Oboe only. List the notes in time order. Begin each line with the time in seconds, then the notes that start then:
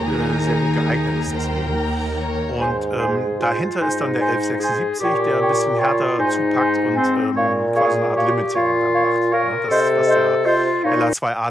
2.61 C5
2.99 C5
3.41 C5
3.81 C5
4.21 C5
4.63 C5
5.03 C#5
5.42 C#5
5.81 C#5
6.19 C5
6.57 C5
6.98 C5
7.36 C#5
7.76 C#5
8.17 C#5
8.55 C#5
8.95 C#5
9.31 C#5
9.71 C5
10.10 C5
10.47 C5
10.86 C#5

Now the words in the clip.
äh, sehr gut geeignet ist deswegen. Und ähm, dahinter ist dann der 1176, der ein bisschen härter zupackt und ähm, quasi eine Art Limiting dann macht. Ne? Das, was der LA2A